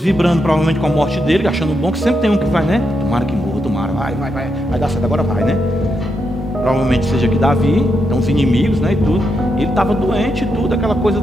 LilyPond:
<<
  \new Staff \with { instrumentName = "Grand piano" } { \time 6/8 \key cis \minor \tempo 4. = 53 r4 dis''8 r4 dis''8 | r8 cis'4 r4. | r4 e''8 r4 dis''8 | r8 a4 r4. |
r8 b4 r4. | }
  \new Staff \with { instrumentName = "Grand piano" } { \time 6/8 \key cis \minor cis,8 e'8 b'8 dis,8 cis'8 ais'8 | cis,4 b8 cis'8 gis,8 cis'8 | fis,,8 a8 b'8 gis,,8 b8 gis'8 | fis,,4 gis8 a8 cis,8 a8 |
gis,,4 ais8 b8 dis,8 b8 | }
>>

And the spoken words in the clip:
vibrando provavelmente com a morte dele, achando bom que sempre tem um que vai, né? Tomara que morra, tomara, vai, vai, vai, vai dar certo, agora vai, né? Provavelmente seja que Davi, então os inimigos, né, e tudo. E ele estava doente e tudo, aquela coisa